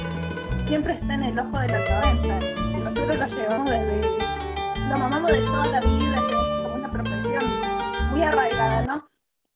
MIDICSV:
0, 0, Header, 1, 4, 480
1, 0, Start_track
1, 0, Key_signature, -1, "minor"
1, 0, Tempo, 353774
1, 1358, Time_signature, 6, 3, 24, 8
1, 3768, Tempo, 359928
1, 4249, Key_signature, -2, "minor"
1, 11873, End_track
2, 0, Start_track
2, 0, Title_t, "Mandolin"
2, 0, Program_c, 0, 25
2, 59, Note_on_c, 0, 71, 49
2, 125, Note_off_c, 0, 71, 0
2, 141, Note_on_c, 0, 71, 60
2, 206, Note_off_c, 0, 71, 0
2, 222, Note_on_c, 0, 71, 39
2, 290, Note_off_c, 0, 71, 0
2, 306, Note_on_c, 0, 71, 48
2, 394, Note_off_c, 0, 71, 0
2, 410, Note_on_c, 0, 71, 46
2, 481, Note_off_c, 0, 71, 0
2, 498, Note_on_c, 0, 71, 49
2, 577, Note_off_c, 0, 71, 0
2, 593, Note_on_c, 0, 71, 40
2, 682, Note_off_c, 0, 71, 0
2, 698, Note_on_c, 0, 71, 48
2, 782, Note_off_c, 0, 71, 0
2, 799, Note_on_c, 0, 71, 45
2, 891, Note_off_c, 0, 71, 0
2, 908, Note_on_c, 0, 71, 59
2, 1009, Note_off_c, 0, 71, 0
2, 2287, Note_on_c, 0, 76, 82
2, 2506, Note_off_c, 0, 76, 0
2, 2522, Note_on_c, 0, 76, 84
2, 2750, Note_on_c, 0, 74, 96
2, 2759, Note_off_c, 0, 76, 0
2, 2826, Note_off_c, 0, 74, 0
2, 3028, Note_on_c, 0, 69, 53
2, 3259, Note_off_c, 0, 69, 0
2, 3266, Note_on_c, 0, 73, 70
2, 3472, Note_off_c, 0, 73, 0
2, 3478, Note_on_c, 0, 74, 55
2, 4004, Note_off_c, 0, 74, 0
2, 4009, Note_on_c, 0, 70, 78
2, 4221, Note_off_c, 0, 70, 0
2, 4226, Note_on_c, 0, 69, 70
2, 4299, Note_off_c, 0, 69, 0
2, 4483, Note_on_c, 0, 67, 48
2, 4712, Note_off_c, 0, 67, 0
2, 4736, Note_on_c, 0, 70, 61
2, 4803, Note_off_c, 0, 70, 0
2, 4948, Note_on_c, 0, 67, 57
2, 5417, Note_off_c, 0, 67, 0
2, 5431, Note_on_c, 0, 69, 67
2, 5664, Note_on_c, 0, 67, 69
2, 5690, Note_off_c, 0, 69, 0
2, 5863, Note_off_c, 0, 67, 0
2, 5879, Note_on_c, 0, 67, 42
2, 5929, Note_off_c, 0, 67, 0
2, 5934, Note_on_c, 0, 66, 54
2, 6145, Note_off_c, 0, 66, 0
2, 6150, Note_on_c, 0, 67, 63
2, 6384, Note_off_c, 0, 67, 0
2, 6402, Note_on_c, 0, 67, 58
2, 6647, Note_off_c, 0, 67, 0
2, 6668, Note_on_c, 0, 66, 54
2, 6883, Note_off_c, 0, 66, 0
2, 6888, Note_on_c, 0, 67, 61
2, 6955, Note_off_c, 0, 67, 0
2, 7104, Note_on_c, 0, 69, 93
2, 7344, Note_off_c, 0, 69, 0
2, 7349, Note_on_c, 0, 72, 62
2, 7583, Note_off_c, 0, 72, 0
2, 7589, Note_on_c, 0, 70, 82
2, 7656, Note_off_c, 0, 70, 0
2, 7820, Note_on_c, 0, 69, 67
2, 8063, Note_off_c, 0, 69, 0
2, 8068, Note_on_c, 0, 72, 73
2, 8278, Note_off_c, 0, 72, 0
2, 8284, Note_on_c, 0, 74, 83
2, 8441, Note_off_c, 0, 74, 0
2, 8447, Note_on_c, 0, 75, 62
2, 8482, Note_off_c, 0, 75, 0
2, 8488, Note_on_c, 0, 74, 85
2, 9449, Note_off_c, 0, 74, 0
2, 9470, Note_on_c, 0, 72, 70
2, 9717, Note_off_c, 0, 72, 0
2, 9722, Note_on_c, 0, 70, 69
2, 9929, Note_off_c, 0, 70, 0
2, 9935, Note_on_c, 0, 69, 84
2, 10208, Note_off_c, 0, 69, 0
2, 10236, Note_on_c, 0, 67, 63
2, 10458, Note_on_c, 0, 70, 69
2, 10467, Note_off_c, 0, 67, 0
2, 10646, Note_on_c, 0, 67, 60
2, 10719, Note_off_c, 0, 70, 0
2, 11138, Note_off_c, 0, 67, 0
2, 11159, Note_on_c, 0, 69, 76
2, 11401, Note_off_c, 0, 69, 0
2, 11409, Note_on_c, 0, 67, 76
2, 11664, Note_off_c, 0, 67, 0
2, 11672, Note_on_c, 0, 66, 53
2, 11873, Note_off_c, 0, 66, 0
2, 11873, End_track
3, 0, Start_track
3, 0, Title_t, "Nylon-string guitar"
3, 0, Program_c, 1, 24
3, 0, Note_on_c, 1, 52, 57
3, 185, Note_on_c, 1, 62, 47
3, 194, Note_on_c, 1, 64, 44
3, 194, Note_on_c, 1, 68, 51
3, 395, Note_off_c, 1, 52, 0
3, 395, Note_off_c, 1, 64, 0
3, 396, Note_off_c, 1, 62, 0
3, 402, Note_off_c, 1, 68, 0
3, 411, Note_on_c, 1, 62, 41
3, 413, Note_on_c, 1, 64, 37
3, 418, Note_on_c, 1, 68, 47
3, 623, Note_on_c, 1, 47, 48
3, 798, Note_off_c, 1, 64, 0
3, 799, Note_off_c, 1, 62, 0
3, 802, Note_off_c, 1, 68, 0
3, 894, Note_on_c, 1, 62, 48
3, 903, Note_on_c, 1, 68, 53
3, 907, Note_on_c, 1, 64, 46
3, 1102, Note_off_c, 1, 47, 0
3, 1106, Note_off_c, 1, 62, 0
3, 1117, Note_off_c, 1, 64, 0
3, 1122, Note_on_c, 1, 62, 40
3, 1123, Note_off_c, 1, 68, 0
3, 1133, Note_on_c, 1, 64, 43
3, 1139, Note_on_c, 1, 68, 53
3, 1309, Note_off_c, 1, 62, 0
3, 1316, Note_off_c, 1, 64, 0
3, 1319, Note_off_c, 1, 68, 0
3, 1380, Note_on_c, 1, 57, 65
3, 1599, Note_on_c, 1, 62, 46
3, 1607, Note_on_c, 1, 69, 53
3, 1616, Note_on_c, 1, 65, 41
3, 1817, Note_off_c, 1, 62, 0
3, 1819, Note_off_c, 1, 65, 0
3, 1832, Note_on_c, 1, 62, 33
3, 1833, Note_off_c, 1, 69, 0
3, 1838, Note_on_c, 1, 65, 38
3, 1842, Note_off_c, 1, 57, 0
3, 1849, Note_on_c, 1, 69, 47
3, 2024, Note_off_c, 1, 62, 0
3, 2025, Note_off_c, 1, 65, 0
3, 2034, Note_off_c, 1, 69, 0
3, 2059, Note_on_c, 1, 57, 48
3, 2316, Note_on_c, 1, 67, 45
3, 2328, Note_on_c, 1, 69, 43
3, 2337, Note_on_c, 1, 73, 51
3, 2519, Note_off_c, 1, 67, 0
3, 2525, Note_off_c, 1, 69, 0
3, 2535, Note_on_c, 1, 67, 43
3, 2541, Note_off_c, 1, 73, 0
3, 2542, Note_off_c, 1, 57, 0
3, 2542, Note_on_c, 1, 69, 34
3, 2558, Note_on_c, 1, 73, 40
3, 2734, Note_off_c, 1, 67, 0
3, 2738, Note_off_c, 1, 69, 0
3, 2748, Note_off_c, 1, 73, 0
3, 2755, Note_on_c, 1, 50, 57
3, 3024, Note_on_c, 1, 62, 44
3, 3034, Note_on_c, 1, 64, 37
3, 3040, Note_on_c, 1, 65, 46
3, 3235, Note_off_c, 1, 62, 0
3, 3238, Note_off_c, 1, 65, 0
3, 3245, Note_off_c, 1, 64, 0
3, 3249, Note_on_c, 1, 62, 34
3, 3252, Note_off_c, 1, 50, 0
3, 3258, Note_on_c, 1, 65, 45
3, 3261, Note_on_c, 1, 64, 34
3, 3474, Note_on_c, 1, 57, 50
3, 3661, Note_off_c, 1, 62, 0
3, 3663, Note_off_c, 1, 65, 0
3, 3667, Note_off_c, 1, 64, 0
3, 3754, Note_on_c, 1, 62, 47
3, 3759, Note_on_c, 1, 64, 37
3, 3767, Note_on_c, 1, 65, 43
3, 3973, Note_off_c, 1, 62, 0
3, 3975, Note_off_c, 1, 57, 0
3, 3980, Note_off_c, 1, 64, 0
3, 3988, Note_off_c, 1, 65, 0
3, 3989, Note_on_c, 1, 62, 40
3, 3996, Note_on_c, 1, 64, 33
3, 4004, Note_on_c, 1, 65, 39
3, 4186, Note_off_c, 1, 62, 0
3, 4191, Note_off_c, 1, 64, 0
3, 4195, Note_off_c, 1, 65, 0
3, 4219, Note_on_c, 1, 55, 43
3, 4477, Note_on_c, 1, 67, 34
3, 4486, Note_on_c, 1, 69, 32
3, 4489, Note_on_c, 1, 70, 38
3, 4706, Note_off_c, 1, 67, 0
3, 4711, Note_off_c, 1, 55, 0
3, 4714, Note_off_c, 1, 69, 0
3, 4715, Note_off_c, 1, 70, 0
3, 4722, Note_on_c, 1, 67, 29
3, 4729, Note_on_c, 1, 69, 30
3, 4734, Note_on_c, 1, 70, 35
3, 4976, Note_on_c, 1, 50, 41
3, 5123, Note_off_c, 1, 67, 0
3, 5127, Note_off_c, 1, 69, 0
3, 5128, Note_off_c, 1, 70, 0
3, 5227, Note_on_c, 1, 67, 37
3, 5233, Note_on_c, 1, 69, 35
3, 5233, Note_on_c, 1, 70, 41
3, 5425, Note_off_c, 1, 67, 0
3, 5430, Note_off_c, 1, 69, 0
3, 5441, Note_on_c, 1, 67, 38
3, 5443, Note_off_c, 1, 70, 0
3, 5446, Note_on_c, 1, 69, 32
3, 5452, Note_off_c, 1, 50, 0
3, 5459, Note_on_c, 1, 70, 41
3, 5638, Note_off_c, 1, 67, 0
3, 5641, Note_off_c, 1, 69, 0
3, 5649, Note_off_c, 1, 70, 0
3, 5683, Note_on_c, 1, 50, 52
3, 5936, Note_on_c, 1, 62, 41
3, 5946, Note_on_c, 1, 67, 34
3, 5948, Note_on_c, 1, 69, 42
3, 6150, Note_off_c, 1, 62, 0
3, 6157, Note_off_c, 1, 67, 0
3, 6158, Note_off_c, 1, 69, 0
3, 6166, Note_off_c, 1, 50, 0
3, 6166, Note_on_c, 1, 62, 35
3, 6173, Note_on_c, 1, 67, 35
3, 6176, Note_on_c, 1, 69, 41
3, 6396, Note_on_c, 1, 57, 49
3, 6565, Note_off_c, 1, 62, 0
3, 6569, Note_off_c, 1, 67, 0
3, 6569, Note_off_c, 1, 69, 0
3, 6652, Note_on_c, 1, 62, 36
3, 6658, Note_on_c, 1, 67, 39
3, 6667, Note_on_c, 1, 69, 49
3, 6862, Note_off_c, 1, 67, 0
3, 6870, Note_off_c, 1, 62, 0
3, 6877, Note_off_c, 1, 69, 0
3, 6878, Note_on_c, 1, 67, 38
3, 6880, Note_off_c, 1, 57, 0
3, 6886, Note_on_c, 1, 62, 35
3, 6893, Note_on_c, 1, 69, 47
3, 7075, Note_off_c, 1, 67, 0
3, 7079, Note_off_c, 1, 62, 0
3, 7084, Note_off_c, 1, 69, 0
3, 7107, Note_on_c, 1, 57, 60
3, 7359, Note_on_c, 1, 63, 42
3, 7372, Note_on_c, 1, 69, 39
3, 7375, Note_on_c, 1, 72, 46
3, 7594, Note_off_c, 1, 57, 0
3, 7598, Note_off_c, 1, 63, 0
3, 7602, Note_off_c, 1, 72, 0
3, 7608, Note_off_c, 1, 69, 0
3, 7614, Note_on_c, 1, 63, 38
3, 7623, Note_on_c, 1, 72, 46
3, 7624, Note_on_c, 1, 69, 33
3, 7851, Note_on_c, 1, 57, 53
3, 8007, Note_off_c, 1, 63, 0
3, 8010, Note_off_c, 1, 72, 0
3, 8013, Note_off_c, 1, 69, 0
3, 8112, Note_on_c, 1, 63, 45
3, 8116, Note_on_c, 1, 69, 38
3, 8121, Note_on_c, 1, 72, 46
3, 8305, Note_off_c, 1, 63, 0
3, 8314, Note_off_c, 1, 69, 0
3, 8316, Note_off_c, 1, 72, 0
3, 8321, Note_on_c, 1, 63, 35
3, 8324, Note_off_c, 1, 57, 0
3, 8329, Note_on_c, 1, 69, 34
3, 8334, Note_on_c, 1, 72, 46
3, 8513, Note_off_c, 1, 63, 0
3, 8518, Note_off_c, 1, 69, 0
3, 8519, Note_off_c, 1, 72, 0
3, 8579, Note_on_c, 1, 50, 62
3, 8834, Note_on_c, 1, 62, 44
3, 8839, Note_on_c, 1, 66, 39
3, 8848, Note_on_c, 1, 69, 42
3, 9045, Note_off_c, 1, 50, 0
3, 9057, Note_off_c, 1, 62, 0
3, 9063, Note_off_c, 1, 66, 0
3, 9067, Note_off_c, 1, 69, 0
3, 9073, Note_on_c, 1, 62, 37
3, 9077, Note_on_c, 1, 66, 33
3, 9086, Note_on_c, 1, 69, 35
3, 9292, Note_on_c, 1, 57, 44
3, 9457, Note_off_c, 1, 62, 0
3, 9461, Note_off_c, 1, 66, 0
3, 9463, Note_off_c, 1, 69, 0
3, 9530, Note_on_c, 1, 62, 41
3, 9538, Note_on_c, 1, 66, 31
3, 9538, Note_on_c, 1, 69, 44
3, 9745, Note_off_c, 1, 62, 0
3, 9747, Note_off_c, 1, 66, 0
3, 9758, Note_off_c, 1, 69, 0
3, 9760, Note_on_c, 1, 62, 39
3, 9765, Note_off_c, 1, 57, 0
3, 9767, Note_on_c, 1, 66, 31
3, 9774, Note_on_c, 1, 69, 39
3, 9954, Note_off_c, 1, 62, 0
3, 9955, Note_off_c, 1, 66, 0
3, 9962, Note_off_c, 1, 69, 0
3, 10004, Note_on_c, 1, 55, 59
3, 10260, Note_on_c, 1, 67, 44
3, 10260, Note_on_c, 1, 69, 34
3, 10273, Note_on_c, 1, 70, 46
3, 10459, Note_off_c, 1, 67, 0
3, 10462, Note_off_c, 1, 69, 0
3, 10471, Note_off_c, 1, 70, 0
3, 10481, Note_off_c, 1, 55, 0
3, 10731, Note_on_c, 1, 50, 48
3, 10975, Note_on_c, 1, 67, 43
3, 10986, Note_on_c, 1, 70, 48
3, 10989, Note_on_c, 1, 69, 43
3, 11197, Note_off_c, 1, 67, 0
3, 11197, Note_off_c, 1, 69, 0
3, 11203, Note_off_c, 1, 50, 0
3, 11212, Note_on_c, 1, 67, 36
3, 11213, Note_off_c, 1, 70, 0
3, 11216, Note_on_c, 1, 69, 34
3, 11229, Note_on_c, 1, 70, 43
3, 11400, Note_off_c, 1, 67, 0
3, 11400, Note_off_c, 1, 69, 0
3, 11410, Note_off_c, 1, 70, 0
3, 11465, Note_on_c, 1, 48, 61
3, 11709, Note_on_c, 1, 60, 47
3, 11717, Note_on_c, 1, 62, 41
3, 11717, Note_on_c, 1, 64, 49
3, 11873, Note_off_c, 1, 48, 0
3, 11873, Note_off_c, 1, 60, 0
3, 11873, Note_off_c, 1, 62, 0
3, 11873, Note_off_c, 1, 64, 0
3, 11873, End_track
4, 0, Start_track
4, 0, Title_t, "Upright bass"
4, 0, Program_c, 2, 32
4, 0, Note_on_c, 2, 40, 66
4, 397, Note_off_c, 2, 40, 0
4, 664, Note_on_c, 2, 35, 81
4, 971, Note_off_c, 2, 35, 0
4, 1128, Note_on_c, 2, 40, 63
4, 1278, Note_off_c, 2, 40, 0
4, 1369, Note_on_c, 2, 33, 66
4, 1833, Note_off_c, 2, 33, 0
4, 2080, Note_on_c, 2, 33, 82
4, 2397, Note_off_c, 2, 33, 0
4, 2564, Note_on_c, 2, 40, 70
4, 2716, Note_off_c, 2, 40, 0
4, 2775, Note_on_c, 2, 38, 68
4, 3254, Note_off_c, 2, 38, 0
4, 3521, Note_on_c, 2, 33, 77
4, 3842, Note_off_c, 2, 33, 0
4, 4015, Note_on_c, 2, 33, 65
4, 4167, Note_off_c, 2, 33, 0
4, 4256, Note_on_c, 2, 31, 65
4, 4726, Note_off_c, 2, 31, 0
4, 4970, Note_on_c, 2, 38, 76
4, 5442, Note_off_c, 2, 38, 0
4, 5679, Note_on_c, 2, 38, 63
4, 6154, Note_off_c, 2, 38, 0
4, 6413, Note_on_c, 2, 33, 77
4, 6882, Note_off_c, 2, 33, 0
4, 7150, Note_on_c, 2, 33, 75
4, 7613, Note_off_c, 2, 33, 0
4, 7862, Note_on_c, 2, 39, 90
4, 8325, Note_off_c, 2, 39, 0
4, 8573, Note_on_c, 2, 38, 72
4, 9038, Note_off_c, 2, 38, 0
4, 9297, Note_on_c, 2, 33, 69
4, 9764, Note_off_c, 2, 33, 0
4, 10018, Note_on_c, 2, 31, 62
4, 10484, Note_off_c, 2, 31, 0
4, 10720, Note_on_c, 2, 38, 83
4, 11191, Note_off_c, 2, 38, 0
4, 11446, Note_on_c, 2, 36, 72
4, 11873, Note_off_c, 2, 36, 0
4, 11873, End_track
0, 0, End_of_file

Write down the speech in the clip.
siempre está en el ojo de la tormenta. Nosotros lo llevamos desde, lo mamamos de toda la vida, llevamos como una profesión muy arraigada, ¿no?